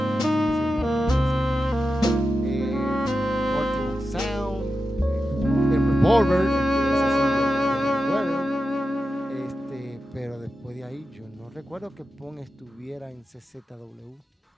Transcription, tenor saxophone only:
Already playing: C4
0.24 D#4
0.83 A#3
1.11 C4
1.73 A#3
2.59 C4
2.72 C#4
3.07 C4
5.44 C#4

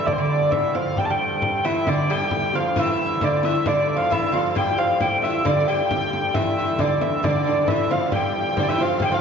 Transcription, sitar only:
1.64 E4
1.87 D4
2.10 G4
2.54 F4
2.77 E4
3.22 D4
3.45 E4
3.67 D4
3.97 F4
4.10 E4
4.33 F4
4.56 G4
4.78 F4
5.01 G4
5.24 E4
5.45 D4
5.69 G4
6.36 E4
6.58 E4
6.80 D4
7.25 D4
7.47 D4
7.70 E4
7.92 F4
8.15 G4
8.59 D4
8.69 E4
8.81 F4
9.02 G4
9.11 F4

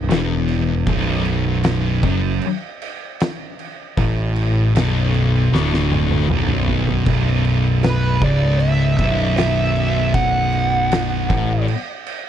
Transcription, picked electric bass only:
0.10 E1
0.87 B0
2.03 F#1
3.98 A1
4.74 B0
5.52 D1
6.28 B0
7.07 B0
8.22 C#1
8.99 B0
11.29 A1

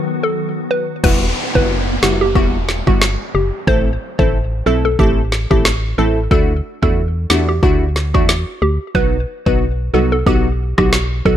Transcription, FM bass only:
1.04 E1
1.55 F#1
2.03 F#1
2.35 E1
2.87 G1
3.35 F#1
3.67 A1
4.19 A1
4.66 B1
4.99 A1
5.51 A1
5.98 A1
6.31 D2
6.83 E2
7.30 E2
7.63 D2
8.15 E2
8.62 D2
8.95 B1
9.46 B1
9.94 C2
10.26 B1
10.78 B1
11.26 B1

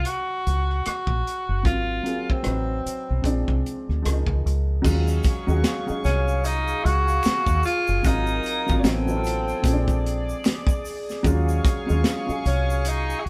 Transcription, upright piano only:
Already playing: F#3 G#3 C#4 D#4 F4
1.63 F#3 A#3 C4 F4
2.03 F#3 A#3 C4 G#4
2.43 F#3 C4 D#4 B4
3.22 F3 G#3 C4 D4
4.02 F3 G#3 A#3 C#4
4.12 D#4
4.82 F#3 G#3 C#4 F4
5.47 F#3 G#3 C#4 F#4
5.86 F#3 G#3 C#4 D#4
8.03 F#3 A#3 C4 F4
8.66 F#3 A#3 C4
8.70 F4
8.83 F#3 B3 C4 D#4
9.06 F#3 C4 E4 B4
9.17 F4
9.62 F3 G#3 C4 C#4
9.73 D4
11.23 F#3 G#3 C#4 F4
11.87 F#3 G#3 C#4 F4
12.27 F#3 G#3 C#4
12.31 G#4

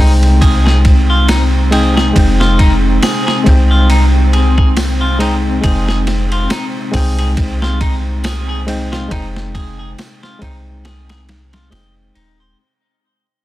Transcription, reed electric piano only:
Already playing: G#3 C4
0.00 D#4 G5
1.71 G#3 C4 D#4 G5
2.13 G#3 C4 D#4
2.19 G5
3.44 G#3 C4 D#4
3.49 G5
5.19 G#3 C4 D#4 G5
5.61 G#3 C4 D#4
5.66 G5
6.92 G#3 C4 D#4
6.96 G5
8.67 G#3 C4 D#4 G5
9.09 G#3 C4 D#4
9.14 G5
10.39 G#3 C4 D#4
10.44 G5
11.70 G#3 C4 D#4 G5

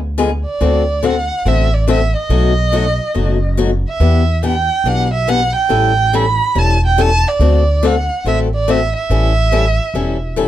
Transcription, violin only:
0.46 D5
1.05 F#5
1.48 E5
1.74 D5
1.90 E5
2.17 D#5
3.88 E5
4.45 G5
4.88 F#5
5.14 E5
5.29 F#5
5.56 G5
6.15 B5
6.58 A5
6.86 G5
7.01 A5
7.28 D5
7.86 F#5
8.27 E5
8.54 D5
8.70 E5
8.96 E5

